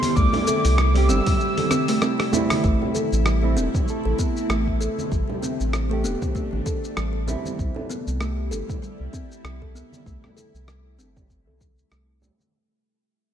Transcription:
Already playing: C3 G3 E4 A4 C6
0.02 open hi-hat, high conga, shaker
0.16 C2 A3 D6, kick, shaker
0.33 open hi-hat, high bongo, low conga
0.47 A4, high conga, shaker
0.65 C2, open hi-hat, shaker
0.78 G3, cross-stick, shaker
0.94 G3 C4 G4, open hi-hat
1.09 G1 C4 E6, high bongo, shaker
1.26 kick, open hi-hat, high conga, low conga, shaker
1.40 shaker
1.58 A4, open hi-hat, high conga
1.71 C4, cross-stick, high conga, shaker
1.88 A3, open hi-hat, shaker
2.02 C4, cross-stick, shaker
2.20 G4, cross-stick, open hi-hat
2.32 A3 C4 E4, low conga, shaker
2.50 cross-stick, open hi-hat, high conga, shaker
2.64 A1 C3 A3 E4, kick, shaker
2.81 high bongo, low conga
2.95 A4, high conga, shaker
3.13 A1, shaker
3.26 G3, cross-stick, shaker
3.43 A3 C4 E4
3.56 E1 C4, high bongo, shaker
3.75 kick, high conga, low conga, shaker
3.86 A3 A4, shaker
4.05 A1 A4
4.19 B3, kick, shaker
4.37 shaker
4.50 A1 A3, cross-stick, shaker
4.68 kick
4.81 A4, shaker
4.99 high conga, shaker
5.11 A1 G3 D4, kick, shaker
5.29 high bongo, low conga
5.42 C4, high conga, shaker
5.60 A1, shaker
5.73 cross-stick, shaker
5.89 A3 G4 A4
6.04 E1 B3, high bongo, shaker
6.22 kick, high conga, low conga, shaker
6.35 A3, kick, shaker
6.53 A1, high conga
6.66 A4, kick, high conga, shaker
6.84 shaker
6.97 A1 G3, cross-stick, shaker
7.27 G3 C4 E4, low conga, shaker
7.46 high conga, shaker
7.59 C2 G3 E4, kick, shaker
7.76 A4, high bongo, low conga
7.89 B3, high conga, shaker
8.07 C2, shaker
8.20 A3, cross-stick, shaker
8.51 G1 A4, high bongo, shaker
8.69 kick, high conga, low conga, shaker
8.82 G3, shaker
9.00 C2
9.13 C4, kick, shaker
9.32 shaker
9.44 C2, cross-stick, shaker
9.62 A4, kick
9.75 B3, shaker
9.92 high conga, shaker
10.06 C2 A3, kick, shaker
10.24 cross-stick, high bongo, low conga
10.37 A4, high conga, shaker
10.54 C2, shaker
10.68 G3, cross-stick, shaker
10.99 G1 C4, high bongo, shaker
11.16 kick, high conga, low conga, shaker
11.30 kick, shaker
11.47 C2 A4, high conga
11.60 G3, kick, high conga, shaker
11.78 shaker
11.91 C2 A3, cross-stick, shaker
12.22 A3, low conga, shaker
12.40 high conga, shaker

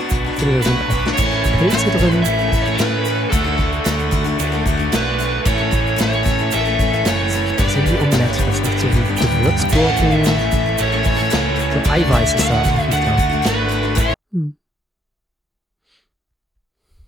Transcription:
Already playing: B2 D4 F#4
0.00 B3 D4 F#4
0.10 B1 B3, kick, closed hi-hat, shaker
0.24 B3 D4 F#4
0.36 B1 F#3 B3, closed hi-hat, shaker
0.41 D4 F#4
0.62 B1 B2 F#3 B3 B4, snare, closed hi-hat, shaker
0.67 D4 F#4
0.90 B1 F#3 B3, kick, shaker
0.95 D4 F#4
1.05 B3 D4 F#4, snare
1.13 A2 C#4 E4 C#5
1.17 A1 E3 A3 C#4 E4 A4, kick, crash, shaker
1.31 A3 C#4 A4
1.44 A1 E3 A3 C#4 A4, kick, shaker
1.58 shaker
1.68 A1 C#5, crash, shaker
1.72 A2 E3 A3 C#4 A4, snare
1.85 snare, shaker
1.98 A1 E3 A3 C#4 A4, kick, snare, shaker
2.11 C#4 A4, shaker
2.15 A3
2.22 A1 A2 E3 A3 C#4 E5, crash, shaker
2.27 E4
2.39 A3 C#4 A4, shaker
2.52 A1 E3 A3 C#4 A4, kick, shaker
2.62 A4 C#5, shaker
2.67 A3 C#4
2.75 B4, shaker
2.79 A2 E3 A3 C#4 A4, snare, crash
3.05 E3 A3 C#4, shaker
3.10 A4
3.30 D2 D3 A3 D4 F#4 A4, kick, crash, shaker
3.34 F#4
3.44 A3 D4 F#4
3.58 D3 A3 D4 F#4, kick
3.73 shaker
3.84 D2 D3 A3 D4 F#4, snare, crash, shaker
3.99 shaker
4.11 D2 D3 A3 D4 F#4, kick, shaker
4.24 A3 D4 F#4, shaker
4.37 D2 D3 A3 D4 F#4, crash, shaker
4.52 A3 D4 F#4, shaker
4.65 D2 D3 A3 D4 F#4, kick, shaker
4.77 A3 D4 F#4, shaker
4.92 B1 D3 A3 D4 F#4 B4, snare, crash, shaker
5.18 D3 A3 D4 F#4, shaker
5.45 A1 A2 E3 A3 C#4 E4 A4 C#5, kick, crash, shaker
5.58 A3 C#4 A4
5.71 A1 E3 A3 C#4 A4, kick, shaker
5.87 shaker
5.96 A1 A2 E3 A3 C#4 A4, crash, shaker
6.00 C#5, snare
6.13 shaker
6.23 A1 E3 A3 C#4 A4, kick, snare, shaker
6.38 A3 C#4 A4, shaker
6.51 A1 A2 E3 A3 C#4 A4 E5, crash, shaker
6.65 A3 C#4 A4, shaker
6.79 A1 E3 A3 C#4 A4, kick, shaker
6.93 A3 C#4 A4 E5, shaker
7.05 F#1 A2 E3 A3 C#4 A4 C#5, snare, crash, shaker
7.32 E3 A3 C#4 A4, shaker
7.57 G1 G2 D3 G3 B3 D4 G4 B4 D5, kick, crash, shaker
7.74 G3 B3 D4 G4
7.86 G3 B3 D4 G4, kick, shaker
8.00 shaker
8.12 G1 G2 D3 G3 B3 D4 G4, snare, crash, shaker
8.26 C#5, snare, shaker
8.38 G1 G3 B3 D4 G4, kick, shaker
8.51 G3 B3 D4 G4, shaker
8.64 G1 G2 D3 G3 B3 D4 G4, crash, shaker
8.78 D4 G4, shaker
8.82 G3 B3
8.92 G1 G3 B3 D4, kick, shaker
8.97 G4
9.05 G4, shaker
9.09 G3 B3 D4
9.17 G5, snare, shaker
9.21 D2 G2 D3 G3 B3 D4 G4
9.31 high tom, shaker
9.43 mid tom, shaker
9.47 G3 B3 G4
9.60 G3 B3 D4 G4, floor tom
9.69 A1 A2 A3 C#4 A4 F#5, kick, crash, shaker
9.74 E3 A3 C#4 E4 A4
9.86 A3 C#4 A4
9.97 A1 E3 A3 C#4 A4, kick, shaker
10.11 shaker
10.16 E5
10.24 A1 A2 E3 A3 C#4 A4 E5, snare, crash, shaker
10.38 snare, shaker
10.51 A1 E3 A3 C#4 A4, kick, shaker
10.66 A3 C#4 A4
10.78 A1 A2 E3 A3 C#4 A4 C#5, crash, shaker
10.92 A3 C#4 A4, shaker
11.03 A1 E3 A3 C#4 A4, kick, shaker
11.07 C#5
11.17 A3 C#4 A4, shaker
11.30 C#2 A2 E3 A3 C#4 A4, snare, crash, shaker
11.56 E3 A3 C#4 A4, shaker
11.70 A3 C#4 A4
11.84 D2 D3 A3 D4 F#4 A4 D5, kick, crash, shaker
11.98 A3 D4 F#4
12.11 D3 A3 D4 F#4 E5, kick, shaker
12.24 shaker
12.37 D2 D3 A3 D4 F#4 F#5, snare, crash, shaker
12.51 snare, shaker
12.63 D2 D3 A3 D4 F#4, kick, snare, shaker
12.76 A3 D4 F#4, shaker
12.90 D2 D3 A3 D4 F#4 F#5, crash, shaker
13.03 A3 D4 F#4, shaker
13.17 D2 D3 A3 D4 F#4, kick, shaker
13.29 A3 D4 F#4, shaker
13.42 G#1 D3 A3 D4 F#4, snare, crash, shaker
13.48 B4
13.68 D3 A3 D4 F#4, shaker
13.83 A3 D4 F#4
13.95 A1 A2 E3 A3 C#4 E4 A4, kick, crash, shaker
14.01 C#5
14.10 C#4 E4

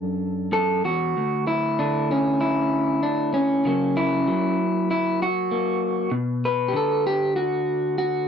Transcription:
Already playing: F#2 D4 A4
0.52 F#2 A4
0.85 E2 F#4
1.17 D2
1.47 E4
1.79 D3 D4
2.11 C#4
2.41 E4
3.03 D4
3.34 C#4
3.65 C#3 F#3 A#3
3.97 E4
4.27 F#3
4.91 E4
5.22 F#4
5.51 A#3
6.11 B2
6.45 B4
6.68 G4
6.73 D3 A4
7.07 G4
7.36 F#4
7.98 F#4

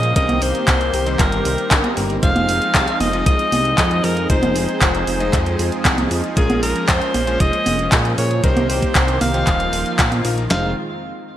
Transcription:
Already playing: A#2 F3 G#3 A#3 C#4 F4 G#4 C5 D#5
0.03 closed hi-hat
0.16 C2 D#3 G3 C4 D#4 G4 A#4 D#5, kick, closed hi-hat
0.29 C2, closed hi-hat, high conga
0.42 C2 C5, open hi-hat
0.55 closed hi-hat
0.68 C2, kick, clap, closed hi-hat
0.81 closed hi-hat
0.94 C2, open hi-hat
1.06 G3 C4 D#4 C5, closed hi-hat
1.19 G1 A#4, kick, clap, closed hi-hat
1.32 closed hi-hat
1.45 C2, open hi-hat
1.58 closed hi-hat
1.71 G1, kick, clap, closed hi-hat
1.84 closed hi-hat, high conga
1.97 G1 G3 C4 D#4 A#4, open hi-hat
2.10 closed hi-hat
2.23 F1 F3 G#3 D#4 F4 G#4 C5 F5, kick, closed hi-hat
2.36 F1, closed hi-hat, high conga
2.49 F1, open hi-hat
2.62 closed hi-hat
2.75 C2, kick, clap, closed hi-hat
2.88 closed hi-hat
3.00 F1 D#5, open hi-hat, high conga
3.13 G#3 D#4 F4 D#5, closed hi-hat
3.26 C2 D#5, kick, closed hi-hat
3.39 closed hi-hat
3.52 C2, open hi-hat, high conga
3.65 closed hi-hat
3.78 F2, kick, clap, closed hi-hat
3.91 closed hi-hat
4.04 F2 A#4, open hi-hat
4.17 closed hi-hat
4.30 F1 G#3 D#4 F4 C5, kick, closed hi-hat
4.42 F1, closed hi-hat, high conga
4.56 F1, open hi-hat
4.69 closed hi-hat
4.82 F1 C5, kick, clap, closed hi-hat
4.95 closed hi-hat
5.07 F1, open hi-hat
5.20 G#3 D#4 F4 D#5, closed hi-hat
5.33 F2, kick, clap, closed hi-hat
5.46 closed hi-hat
5.59 F2, open hi-hat
5.72 closed hi-hat
5.85 C2, kick, clap, closed hi-hat
5.98 closed hi-hat, high conga
6.11 F2, open hi-hat
6.24 closed hi-hat
6.37 A#1 G#3 A#3 C#4 F4 G#4 A#4, kick, closed hi-hat
6.50 A#1, closed hi-hat, high conga
6.63 A#1 A#4, open hi-hat
6.76 closed hi-hat
6.89 F2 C5, kick, clap, closed hi-hat
7.02 closed hi-hat
7.14 A#1, open hi-hat, high conga
7.27 G#3 C#4 F4 C5, closed hi-hat
7.40 F1 D#5, kick, closed hi-hat
7.53 closed hi-hat
7.66 F1, open hi-hat, high conga
7.79 closed hi-hat
7.92 A#2, kick, clap, closed hi-hat
8.05 closed hi-hat
8.18 A#2 C#5, open hi-hat
8.31 closed hi-hat
8.44 C2 D#3 G3 C4 D#4 G4 A#4 C5, kick, closed hi-hat
8.57 C2, closed hi-hat, high conga
8.69 C2 C5, open hi-hat
8.82 kick, closed hi-hat
8.95 C2 C5, kick, clap, closed hi-hat
9.08 closed hi-hat
9.21 C2 F5, open hi-hat, high conga
9.34 F3 A#3 D#4 C5, closed hi-hat
9.47 D#1 F3 F4, kick, clap, closed hi-hat
9.60 closed hi-hat
9.73 D#1, open hi-hat
9.86 closed hi-hat
9.99 A#1, kick, clap, closed hi-hat
10.12 closed hi-hat, high conga
10.25 A#1 F3 A#3 D#4 A#4, open hi-hat
10.38 closed hi-hat
10.51 F1 D#3 G#3 C4 D#4 F4 C5 F5, snare, clap

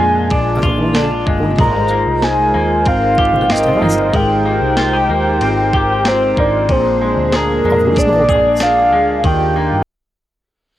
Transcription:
Already playing: A#2 A#3 D4 F4 G#5
0.00 F2 G#3
0.30 A#1 D4, kick, ride
0.63 F4, kick
0.95 D4, snare, ride, tambourine
1.27 G1 G#3, kick
1.58 G#1 G#3 D#4 A#4 C5 A#5, kick, ride
1.90 A#3
2.06 C2
2.22 G#5, snare, ride, tambourine
2.54 D#2 A#3
2.86 G#1 C4 F5, kick, ride
3.18 G4, kick
3.50 C4 D#5, snare, ride, tambourine
3.82 G1 A#3
4.14 G#1 G#3 G5, kick, ride
4.46 A#3
4.61 C2
4.77 F4, snare, ride, tambourine
4.93 G4
5.09 D#2 A#3
5.41 G#1 C4, ride
5.73 G4, kick
6.05 C4 C5, snare, ride, tambourine
6.37 G#1 A#3 D5, kick
6.68 A#1 A#2 A#3 D4 G#4 C5, kick, ride
7.02 G#3
7.16 D2
7.32 G#4 A#4, snare, ride, tambourine
7.64 F2 G#3
7.96 A#1 D4 D5, kick, ride
8.29 G#4, kick
8.60 D4 F5, snare, ride, tambourine
8.92 D2 G#3
9.23 D#2 D#3 D4 F4 G4 G5, kick, ride
9.56 A#3
9.72 G2

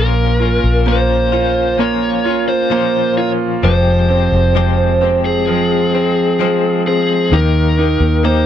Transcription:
Already playing: A#1 A#2 F3 A#3 C#4 F4 A#4
0.39 A#3 C#4 F4
0.64 A#1
0.86 A#2 F3 A#3 C#4 F4 C5
1.32 A#3 C#4 F4
1.78 F3 A#3 C#4 F4 C#5
2.24 A#3 C#4 F4
2.49 C5
2.70 A#2 F3 A#3 C#4 F4
3.17 F4 C#5
3.63 F1 F3 G#3 C4 G4 C5
4.09 G#3 C4 G4
4.32 F1
4.55 F3 G#3 C4 G4
5.01 G#3 C4 G4
5.25 G#4
5.47 F3 G#3 C4
5.95 G#3 C4
6.39 F3 G#3 C4
6.87 C4 G#4
7.32 D#2 D#3 A#3 D#4 G4 A#4
7.78 A#3 D#4 G4
8.00 D#2
8.23 D#3 A#3 D#4 G4 C5

